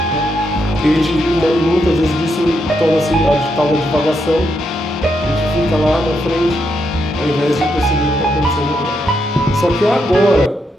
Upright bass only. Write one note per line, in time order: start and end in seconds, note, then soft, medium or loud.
0.00 0.11 E2 medium
0.12 0.53 G#1 medium
0.55 0.75 G#1 medium
0.75 1.37 B1 medium
1.40 1.81 D#2 medium
1.82 2.02 D#2 medium
2.03 2.44 E2 medium
2.46 2.66 E2 medium
2.67 3.08 G#1 medium
3.10 3.30 G#1 medium
3.30 3.92 B1 medium
3.95 4.36 D#2 medium
4.38 4.58 D#2 medium
4.59 5.00 E2 medium
5.01 5.21 E2 medium
5.22 5.63 G#1 medium
5.64 5.85 G#1 medium
5.85 6.47 B1 medium
6.50 6.91 D#2 medium
6.93 7.13 D#2 medium
7.13 7.55 E2 medium
7.56 7.76 E2 medium
7.77 8.19 C#2 medium
8.20 8.41 C#2 medium
8.42 9.03 E2 medium
9.06 9.47 G#2 medium
9.49 9.69 G#2 medium
9.70 10.11 A#2 medium
10.12 10.32 A#2 medium
10.33 10.46 C#2 medium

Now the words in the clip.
Né? E, uma, e muitas vezes disso torna-se a tal da divagação, a gente fica lá na frente ao invés de perceber o que está acontecendo agora. Só que agora,